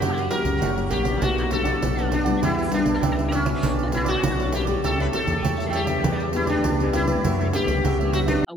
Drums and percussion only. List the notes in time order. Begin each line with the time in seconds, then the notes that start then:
0.02 pandeiro
0.18 pandeiro
0.31 pandeiro
0.45 pandeiro
0.62 pandeiro
0.78 pandeiro
0.91 pandeiro
1.05 pandeiro
1.22 pandeiro
1.38 pandeiro
1.51 pandeiro
1.65 pandeiro
1.82 pandeiro
1.99 pandeiro
2.12 pandeiro
2.26 pandeiro
2.43 pandeiro
2.59 pandeiro
2.72 pandeiro
2.86 pandeiro
3.03 pandeiro
3.19 pandeiro
3.32 pandeiro
3.46 pandeiro
3.63 pandeiro
3.79 pandeiro
3.92 pandeiro
4.06 pandeiro
4.23 pandeiro
4.40 pandeiro
4.53 pandeiro
4.67 pandeiro
4.84 pandeiro
5.00 pandeiro
5.13 pandeiro
5.27 pandeiro
5.45 pandeiro
5.60 pandeiro
5.73 pandeiro
5.87 pandeiro
6.04 pandeiro
6.20 pandeiro
6.33 pandeiro
6.47 pandeiro
6.64 pandeiro
6.80 pandeiro
6.93 pandeiro
7.08 pandeiro
7.24 pandeiro
7.41 pandeiro
7.53 pandeiro
7.68 pandeiro
7.85 pandeiro
8.01 pandeiro
8.13 pandeiro
8.28 pandeiro